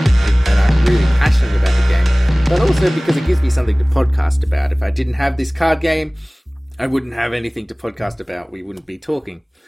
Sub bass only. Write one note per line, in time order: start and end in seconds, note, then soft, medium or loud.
0.06 0.41 B1 loud
0.46 1.22 B1 loud
1.26 2.82 B1 medium
3.26 3.61 C#2 medium
3.65 4.41 C#2 loud
4.45 6.01 C#2 medium
6.05 6.24 G#1 loud
6.45 6.81 C#2 medium
6.85 7.61 C#2 medium
7.65 9.21 C#2 medium
9.26 9.48 G#1 medium
9.47 9.58 E2 medium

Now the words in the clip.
It, and I'm really passionate about the game, but also because it gives me something to podcast about. If I didn't have this card game, I wouldn't have anything to podcast about. We wouldn't be talking.